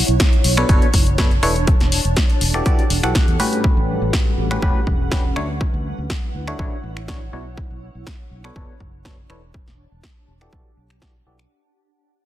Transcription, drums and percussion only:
0.08 closed hi-hat soft
0.20 kick loud
0.20 snare loud
0.20 closed hi-hat medium
0.33 closed hi-hat soft
0.44 open hi-hat loud
0.57 finger snap medium
0.69 kick loud
0.69 closed hi-hat medium
0.82 closed hi-hat soft
0.94 kick medium
0.94 open hi-hat loud
1.07 closed hi-hat soft
1.18 kick loud
1.18 snare loud
1.18 closed hi-hat medium
1.31 closed hi-hat soft
1.43 finger snap medium
1.43 open hi-hat loud
1.56 closed hi-hat soft
1.67 kick loud
1.67 closed hi-hat medium
1.80 snare soft
1.80 closed hi-hat soft
1.92 open hi-hat loud
2.05 closed hi-hat soft
2.17 kick loud
2.17 snare loud
2.17 closed hi-hat medium
2.30 closed hi-hat soft
2.41 open hi-hat loud
2.54 finger snap medium
2.66 kick loud
2.66 closed hi-hat medium
2.79 closed hi-hat soft
2.90 open hi-hat loud
3.03 finger snap medium
3.03 closed hi-hat soft
3.15 kick loud
3.15 snare loud
3.15 closed hi-hat medium
3.28 closed hi-hat soft
3.40 open hi-hat loud
3.53 closed hi-hat soft
3.64 kick loud
4.13 kick loud
4.13 snare loud
4.51 finger snap medium
4.62 kick loud
4.87 kick medium
5.12 kick loud
5.12 snare loud
5.36 finger snap medium
5.61 kick loud
6.10 kick loud
6.10 snare loud
6.48 finger snap medium
6.59 kick loud
6.97 finger snap medium
7.08 kick loud
7.08 snare loud
7.57 kick loud
8.07 kick loud
8.07 snare loud
8.44 finger snap medium
8.56 kick loud
8.80 kick medium
9.05 kick loud
9.05 snare loud
9.30 finger snap medium
9.54 kick loud
9.68 snare soft
10.03 kick loud
10.03 snare loud
10.41 finger snap medium
10.53 kick loud
10.90 finger snap medium
11.02 kick loud
11.02 snare loud
11.39 finger snap medium

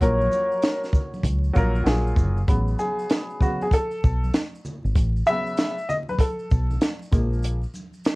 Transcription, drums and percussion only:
0.01 kick loud
0.01 closed hi-hat medium
0.01 maracas medium
0.21 high conga medium
0.21 maracas soft
0.32 high conga soft
0.32 shaker medium
0.32 maracas soft
0.52 maracas soft
0.62 snare loud
0.62 closed hi-hat medium
0.62 maracas medium
0.84 snare soft
0.84 maracas soft
0.93 kick medium
0.93 low conga medium
0.93 shaker soft
0.93 maracas soft
1.14 high conga medium
1.14 maracas soft
1.24 kick medium
1.24 closed hi-hat medium
1.24 high conga soft
1.24 maracas medium
1.44 maracas soft
1.55 kick medium
1.55 maracas soft
1.55 shaker soft
1.75 high conga medium
1.75 maracas soft
1.86 snare loud
1.86 closed hi-hat medium
1.86 maracas medium
2.07 maracas soft
2.16 kick medium
2.16 low conga medium
2.16 maracas medium
2.16 shaker medium
2.37 maracas soft
2.48 kick loud
2.48 closed hi-hat medium
2.48 maracas medium
2.68 maracas soft
2.79 high conga soft
2.79 maracas soft
2.79 shaker medium
2.99 maracas soft
3.10 snare loud
3.10 closed hi-hat medium
3.10 maracas medium
3.30 maracas soft
3.41 kick medium
3.41 low conga medium
3.41 maracas soft
3.41 shaker medium
3.62 high conga medium
3.62 maracas soft
3.71 kick medium
3.71 closed hi-hat medium
3.71 maracas medium
3.91 maracas soft
4.03 kick medium
4.03 maracas soft
4.03 shaker soft
4.24 high conga medium
4.24 maracas soft
4.34 snare loud
4.34 closed hi-hat medium
4.34 maracas medium
4.55 maracas soft
4.65 low conga medium
4.65 maracas soft
4.65 shaker medium
4.86 maracas soft
4.96 kick loud
4.96 closed hi-hat medium
4.96 maracas medium
5.17 maracas soft
5.27 high conga medium
5.27 shaker medium
5.27 maracas medium
5.47 maracas soft
5.57 snare loud
5.57 closed hi-hat medium
5.57 maracas medium
5.78 maracas soft
5.89 low conga medium
5.89 maracas medium
5.89 shaker medium
6.09 high conga medium
6.09 maracas soft
6.19 kick medium
6.19 closed hi-hat medium
6.19 maracas medium
6.39 maracas soft
6.51 kick medium
6.51 maracas soft
6.51 shaker soft
6.71 high conga medium
6.71 maracas soft
6.81 snare loud
6.81 closed hi-hat medium
6.81 maracas medium
7.02 maracas soft
7.12 kick loud
7.12 closed hi-hat medium
7.12 low conga medium
7.12 maracas soft
7.12 shaker medium
7.33 maracas soft
7.42 closed hi-hat medium
7.42 maracas medium
7.63 maracas soft
7.74 high conga medium
7.74 maracas soft
7.74 shaker medium
7.93 maracas medium
8.04 snare loud
8.04 closed hi-hat medium
8.04 maracas medium

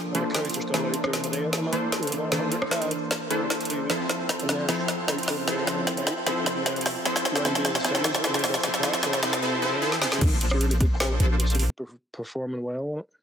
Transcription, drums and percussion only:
0.15 closed hi-hat medium
0.34 snare medium
0.34 closed hi-hat medium
0.45 closed hi-hat soft
0.50 closed hi-hat medium
0.54 closed hi-hat medium
0.74 snare medium
0.74 closed hi-hat medium
0.94 closed hi-hat medium
1.04 cross-stick medium
1.13 snare medium
1.13 closed hi-hat medium
1.24 closed hi-hat medium
1.33 closed hi-hat medium
1.53 snare medium
1.53 closed hi-hat medium
1.73 closed hi-hat medium
1.92 snare medium
1.92 closed hi-hat medium
2.03 closed hi-hat soft
2.07 closed hi-hat medium
2.12 closed hi-hat medium
2.32 snare medium
2.32 closed hi-hat medium
2.52 closed hi-hat medium
2.62 cross-stick medium
2.71 snare medium
2.71 closed hi-hat medium
2.82 closed hi-hat medium
2.91 closed hi-hat medium
3.11 snare medium
3.11 closed hi-hat medium
3.31 closed hi-hat medium
3.50 snare medium
3.50 closed hi-hat medium
3.61 closed hi-hat soft
3.65 closed hi-hat medium
3.70 closed hi-hat medium
3.90 snare medium
3.90 closed hi-hat medium
4.09 snare medium
4.09 closed hi-hat medium
4.29 snare medium
4.29 closed hi-hat medium
4.39 closed hi-hat medium
4.49 snare medium
4.49 closed hi-hat medium
4.69 snare medium
4.69 closed hi-hat medium
4.88 snare medium
4.88 closed hi-hat medium
5.08 snare medium
5.08 closed hi-hat medium
5.18 closed hi-hat soft
5.23 closed hi-hat medium
5.28 snare medium
5.28 open hi-hat medium
5.48 snare medium
5.48 closed hi-hat medium
5.67 snare medium
5.67 closed hi-hat medium
5.87 snare medium
5.87 closed hi-hat medium
5.97 closed hi-hat medium
6.07 snare medium
6.07 closed hi-hat medium
6.27 snare medium
6.27 closed hi-hat medium
6.46 snare medium
6.46 closed hi-hat medium
6.66 snare medium
6.66 closed hi-hat medium
6.76 closed hi-hat soft
6.81 closed hi-hat medium
6.86 snare medium
6.86 open hi-hat medium
7.05 snare medium
7.05 closed hi-hat medium
7.16 snare medium
7.25 snare medium
7.25 closed hi-hat medium
7.36 snare medium
7.45 snare loud
7.45 closed hi-hat medium
7.55 snare medium
7.55 closed hi-hat medium
7.65 snare medium
7.65 closed hi-hat medium
7.75 snare medium
7.85 snare loud
7.85 closed hi-hat medium
7.95 snare medium
8.04 snare loud
8.04 closed hi-hat medium
8.15 snare medium
8.24 snare loud
8.24 closed hi-hat medium
8.34 snare medium
8.34 closed hi-hat soft
8.39 closed hi-hat medium
8.44 snare loud
8.44 open hi-hat loud
8.54 snare medium
8.63 snare loud
8.63 closed hi-hat medium
8.74 snare medium
8.83 snare loud
8.83 closed hi-hat medium
8.94 snare medium
9.03 snare loud
9.03 closed hi-hat medium
9.13 snare medium
9.13 closed hi-hat medium
9.23 snare loud
9.23 closed hi-hat medium
9.33 snare loud
9.92 snare medium
10.02 snare medium
10.12 snare medium
10.21 kick loud
10.21 closed hi-hat medium
10.21 crash loud
10.41 closed hi-hat medium
10.51 cross-stick medium
10.61 closed hi-hat medium
10.71 closed hi-hat medium
10.81 kick medium
10.81 closed hi-hat medium
11.00 snare loud
11.00 closed hi-hat medium
11.20 closed hi-hat medium
11.40 closed hi-hat medium
11.50 closed hi-hat soft
11.55 closed hi-hat medium
11.59 open hi-hat loud

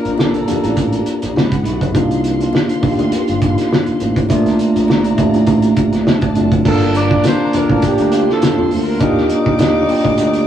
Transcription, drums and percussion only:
0.05 closed hi-hat soft
0.17 snare medium
0.17 high conga medium
0.34 closed hi-hat soft
0.48 closed hi-hat medium
0.48 muted conga soft
0.48 low conga medium
0.64 closed hi-hat soft
0.76 kick medium
0.76 closed hi-hat medium
0.76 muted conga soft
0.92 closed hi-hat soft
1.06 closed hi-hat medium
1.22 closed hi-hat medium
1.36 snare medium
1.36 high conga medium
1.52 kick medium
1.52 closed hi-hat soft
1.64 closed hi-hat medium
1.64 high conga medium
1.81 kick medium
1.81 closed hi-hat soft
1.94 kick medium
1.94 closed hi-hat medium
1.94 muted conga soft
2.11 closed hi-hat soft
2.24 closed hi-hat medium
2.41 closed hi-hat soft
2.53 snare loud
2.53 high conga medium
2.69 closed hi-hat soft
2.83 kick medium
2.83 open hi-hat soft
2.83 muted conga medium
2.83 low conga medium
2.99 closed hi-hat soft
3.12 closed hi-hat medium
3.12 muted conga soft
3.28 closed hi-hat medium
3.42 kick medium
3.42 closed hi-hat medium
3.58 snare soft
3.58 closed hi-hat medium
3.71 snare loud
3.71 high conga medium
3.86 closed hi-hat soft
4.00 closed hi-hat medium
4.00 high conga medium
4.16 kick medium
4.16 closed hi-hat soft
4.29 kick medium
4.29 closed hi-hat medium
4.29 muted conga medium
4.46 snare soft
4.46 closed hi-hat soft
4.59 closed hi-hat medium
4.76 closed hi-hat soft
4.88 snare medium
4.88 high conga medium
5.04 closed hi-hat soft
5.18 kick medium
5.18 closed hi-hat medium
5.18 muted conga soft
5.18 low conga medium
5.34 closed hi-hat soft
5.47 kick medium
5.47 closed hi-hat medium
5.47 muted conga soft
5.62 closed hi-hat medium
5.76 kick medium
5.76 closed hi-hat medium
5.93 snare soft
5.93 closed hi-hat medium
6.07 snare loud
6.07 high conga medium
6.21 kick medium
6.21 closed hi-hat soft
6.35 closed hi-hat medium
6.35 high conga medium
6.52 kick medium
6.52 closed hi-hat soft
6.65 kick loud
6.65 crash medium
6.65 muted conga medium
6.83 snare soft
6.94 closed hi-hat medium
7.11 kick medium
7.24 snare loud
7.24 closed hi-hat medium
7.24 high conga medium
7.53 closed hi-hat medium
7.53 muted conga medium
7.53 low conga medium
7.69 kick medium
7.82 kick medium
7.82 closed hi-hat medium
7.82 muted conga soft
7.98 closed hi-hat medium
8.12 closed hi-hat medium
8.30 snare soft
8.42 snare loud
8.42 closed hi-hat medium
8.42 high conga medium
8.71 open hi-hat soft
8.71 high conga medium
9.00 kick loud
9.00 closed hi-hat medium
9.00 muted conga medium
9.18 snare soft
9.30 closed hi-hat medium
9.30 muted conga soft
9.46 kick medium
9.59 snare loud
9.59 closed hi-hat medium
9.59 high conga medium
9.89 open hi-hat medium
9.89 muted conga medium
10.05 kick medium
10.18 closed hi-hat medium
10.18 muted conga soft
10.33 closed hi-hat medium

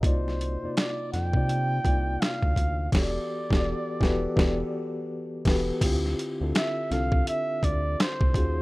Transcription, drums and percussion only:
0.03 kick loud
0.03 closed hi-hat medium
0.28 snare soft
0.41 closed hi-hat medium
0.77 finger snap medium
0.77 snare loud
0.77 closed hi-hat medium
1.14 snare soft
1.14 closed hi-hat medium
1.33 kick medium
1.49 closed hi-hat medium
1.85 kick medium
1.85 closed hi-hat medium
2.22 finger snap medium
2.22 snare loud
2.22 closed hi-hat medium
2.42 kick medium
2.56 kick medium
2.56 closed hi-hat medium
2.92 kick loud
2.92 snare loud
2.92 crash medium
3.51 kick loud
3.51 snare loud
4.01 kick loud
4.01 snare medium
4.37 kick loud
4.37 snare loud
5.45 kick loud
5.45 snare loud
5.45 crash medium
5.81 kick loud
5.81 closed hi-hat medium
5.81 crash loud
6.06 snare soft
6.19 closed hi-hat medium
6.55 finger snap loud
6.55 snare loud
6.55 closed hi-hat medium
6.92 snare soft
6.92 closed hi-hat medium
7.12 kick loud
7.27 closed hi-hat medium
7.63 kick medium
7.63 closed hi-hat medium
8.00 finger snap loud
8.00 snare loud
8.00 closed hi-hat medium
8.21 kick loud
8.34 kick loud
8.34 closed hi-hat medium

